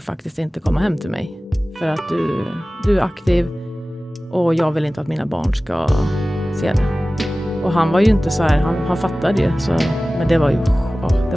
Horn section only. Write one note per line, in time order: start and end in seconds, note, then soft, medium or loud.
5.88 6.71 D3 medium
5.88 6.71 B3 medium
5.88 6.71 F#4 medium
6.75 7.10 D3 medium
6.75 7.10 B3 medium
6.75 7.10 G4 medium
8.49 9.32 C#3 medium
8.49 9.32 A3 medium
8.49 9.32 F#4 loud
9.36 10.63 C#3 medium
9.36 10.62 A3 medium
9.36 10.63 E4 medium